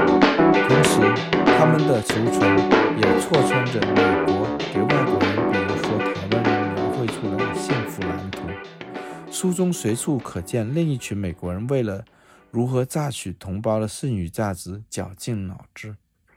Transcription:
Already playing: E2 D4
0.07 G3 D4 F#4, muted clean electric guitar stroke, closed hi-hat
0.22 muted clean electric guitar stroke, snare, clap, high conga
0.39 E3 G3 D4 F#4, muted clean electric guitar stroke
0.52 D4 G4 B4, closed hi-hat, high conga
0.69 D#2 E3 D4 G4 B4, snare, closed hi-hat
0.84 E2 G3 D4 F#4, kick, closed hi-hat, muted conga
1.01 D4 G4 B4, closed hi-hat
1.16 E3, muted clean electric guitar stroke, closed hi-hat
1.33 E2 G3 D4 F#4, muted clean electric guitar stroke, kick, closed hi-hat
1.47 B2 D4 F#4 G4 B4, snare, clap, high conga
1.63 E3
1.78 D4 F#4, muted clean electric guitar stroke, closed hi-hat
1.95 muted clean electric guitar stroke, closed hi-hat
2.10 muted clean electric guitar stroke, kick, closed hi-hat, muted conga, low conga
2.26 G2 G3 D4 F#4, muted clean electric guitar stroke, closed hi-hat
2.39 G2 E3 D4 G4, closed hi-hat, low conga
2.44 B4
2.57 G3 D4 F#4, muted clean electric guitar stroke, closed hi-hat
2.71 A2 D4 F#4 G4 B4, snare, clap, high conga
2.89 E3, muted clean electric guitar stroke
3.02 D#2 G3 D4 F#4 G4 B4, kick, open hi-hat, high conga
3.18 muted clean electric guitar stroke, closed hi-hat
3.34 E1 G3 D4 F#4, muted clean electric guitar stroke, kick, closed hi-hat, muted conga
3.50 D4 G4 B4, closed hi-hat
3.65 E3, muted clean electric guitar stroke, closed hi-hat
3.81 B1 G3 D4 F#4, muted clean electric guitar stroke, kick, closed hi-hat
3.95 E2 C#4 D4 F#4 A#4, snare, clap, high conga
4.07 D4 G4 B4
4.13 E2 E3
4.26 D4 F#4, muted clean electric guitar stroke, closed hi-hat
4.44 D2, muted clean electric guitar stroke, closed hi-hat
4.60 closed hi-hat, muted conga, low conga
4.74 G3 D4 F#4, muted clean electric guitar stroke
4.89 B1 E3 D4 G4 B4, kick, closed hi-hat, muted conga, low conga
5.06 G3 D4 F#4, muted clean electric guitar stroke, closed hi-hat
5.20 muted clean electric guitar stroke, snare, clap, high conga
5.37 E2 G3 D4 F#4, muted clean electric guitar stroke
5.51 D4 G4 B4, closed hi-hat, high conga
5.68 D#1 E3 D4 G4 B4, closed hi-hat
5.83 E1 G3 D4 F#4, kick, closed hi-hat, muted conga
5.99 D4 G4 B4, closed hi-hat
6.13 E3, muted clean electric guitar stroke, closed hi-hat
6.31 E1 G3 D4 F#4, muted clean electric guitar stroke, kick, closed hi-hat
6.44 D4 F#4 G4 B4, snare, clap, high conga
6.62 B1 E3, closed hi-hat
6.76 B1 D4 F#4, muted clean electric guitar stroke, closed hi-hat
6.93 muted clean electric guitar stroke, closed hi-hat
7.06 muted clean electric guitar stroke, kick, closed hi-hat, muted conga, low conga
7.24 G1 G3 D4 F#4, muted clean electric guitar stroke, closed hi-hat
7.38 G1 E3 D4 G4 B4, closed hi-hat, muted conga, low conga
7.55 G3 D4 F#4, muted clean electric guitar stroke, closed hi-hat
7.69 A1 D4 F#4 G4 B4, snare, clap, high conga
7.86 E3, muted clean electric guitar stroke
8.01 D#1 G3 D4 F#4 G4 B4, kick, closed hi-hat, high conga
8.17 muted clean electric guitar stroke, closed hi-hat
8.31 E1 G3 D4 F#4, muted clean electric guitar stroke, kick, closed hi-hat, muted conga
8.48 D4 G4 B4
8.63 E3, muted clean electric guitar stroke, closed hi-hat
8.79 B1 G3 D4 F#4, muted clean electric guitar stroke, kick, closed hi-hat
8.94 E2 D4 F#4 G4 B4, snare, clap, high conga
9.11 E2 E3, closed hi-hat
9.25 D4 F#4, muted clean electric guitar stroke, closed hi-hat
9.41 D2, muted clean electric guitar stroke, closed hi-hat
9.59 closed hi-hat, muted conga, low conga
9.73 G3 D4 F#4, muted clean electric guitar stroke
9.88 B1 E3 D4 G4 B4, kick, closed hi-hat, muted conga, low conga
10.05 G3 D4 F#4, muted clean electric guitar stroke, closed hi-hat
10.19 muted clean electric guitar stroke, snare, clap, high conga
10.36 E2 G3 D4 F#4, muted clean electric guitar stroke, closed hi-hat
10.51 D4 G4 B4, closed hi-hat, high conga
10.67 D#1 E3 D4 G4 B4, snare, closed hi-hat
10.82 E1 G3 D4 F#4, kick, closed hi-hat, muted conga
10.99 D4 G4 B4, closed hi-hat
11.13 E3, muted clean electric guitar stroke, closed hi-hat
11.29 E1 G3 D4 F#4, muted clean electric guitar stroke, kick, closed hi-hat
11.44 D4 F#4 G4 B4, snare, clap, high conga
11.61 B1 E3, closed hi-hat
11.75 B1 D4 F#4, muted clean electric guitar stroke, closed hi-hat
11.92 muted clean electric guitar stroke, closed hi-hat
12.07 muted clean electric guitar stroke, kick, snare, muted conga, low conga
12.23 G1 G3 D4 F#4, muted clean electric guitar stroke, snare
12.37 G1 E3 D4 G4 B4, high tom, muted conga, low conga
12.53 G3 D4 F#4, muted clean electric guitar stroke, high tom
12.68 A1 D4 F#4 G4 B4, clap, mid tom, high conga
12.85 E3, muted clean electric guitar stroke, mid tom
12.99 D#1 G3 D4 F#4 G4 B4, floor tom, high conga
13.16 muted clean electric guitar stroke, floor tom, high conga

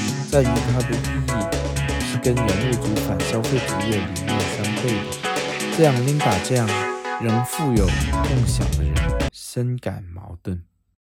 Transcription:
0.08 C#3 C#4 G#4 B4 E5, kick, closed hi-hat, riser, shaker
0.32 C#2, closed hi-hat, shaker
0.44 B3 C#4 E4 B4, shaker
0.56 B2, snare, closed hi-hat, shaker
0.68 B1, snare
0.80 C#3, kick, closed hi-hat, shaker
0.93 snare, shaker
1.04 C#2 C#3, closed hi-hat, shaker
1.28 C#4 E4 B4, kick, closed hi-hat, shaker
1.41 kick, shaker
1.52 C#2, snare, closed hi-hat, shaker
1.65 snare
1.76 C#3, closed hi-hat, shaker
1.89 C#2 C#3, snare, shaker
2.00 B2, kick, closed hi-hat, shaker
2.13 closed hi-hat
2.24 C#2, kick, closed hi-hat, shaker
2.37 C#4 E4 B4, kick, shaker
2.48 E3, snare, closed hi-hat, shaker
2.61 B1 C#3, closed hi-hat
2.73 closed hi-hat, shaker
2.85 snare, shaker
2.96 C#2, snare, closed hi-hat, shaker
3.20 F#3, snare, closed hi-hat, shaker
3.33 muted fingered electric bass stroke, shaker
3.44 C#2, snare, closed hi-hat, shaker
3.56 C#3, snare
3.68 C#4 E4 B4, kick, closed hi-hat, shaker
3.80 C#2 C#4, shaker
3.92 G#2 F#4 B4, kick, closed hi-hat, shaker
4.16 C#2, closed hi-hat, shaker
4.28 F#3 B3 F#4 G#4, shaker
4.40 F#2, snare, closed hi-hat, shaker
4.52 B1, snare
4.64 G#2, kick, closed hi-hat, shaker
4.77 snare, shaker
4.88 C#2 G#2, closed hi-hat, shaker
5.12 kick, closed hi-hat, shaker
5.24 F#3 B3 F#4 G#4, kick, shaker
5.36 C#2 F#2, snare, closed hi-hat, shaker
5.48 snare
5.60 G#2, closed hi-hat, shaker
5.72 C#2, snare, shaker
5.84 G#2, kick, closed hi-hat, shaker
5.96 closed hi-hat
6.08 C#2, kick, closed hi-hat, shaker
6.20 F#3 B3 F#4 G#4, kick, shaker
6.32 G#2, snare, closed hi-hat, shaker
6.44 B1, closed hi-hat
6.56 closed hi-hat, shaker
6.68 F#3 B3 F#4 G#4, snare, shaker
6.80 B3 F#4 G#4
7.04 B3 F#4 G#4
7.29 B3 F#4 G#4
7.53 B3 F#4 G#4
7.76 C#4 G#4 B4 E5, kick, closed hi-hat, crash, impact, shaker
7.89 C#3
8.00 C#2 C#3, closed hi-hat, shaker
8.13 C#4 E4 B4, shaker
8.24 B2, snare, clap, closed hi-hat, shaker
8.37 B1, snare
8.48 kick, closed hi-hat, shaker
8.61 snare, shaker
8.73 C#2, closed hi-hat, shaker
8.96 E3 C#4 E4 B4, kick, closed hi-hat, shaker
9.09 kick, shaker
9.20 C#2 B2, snare, clap, closed hi-hat, shaker

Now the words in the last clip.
在于它的意义是跟游牧族反消费主义的理念相悖的。这样，琳达这样仍富有梦想的人深感矛盾。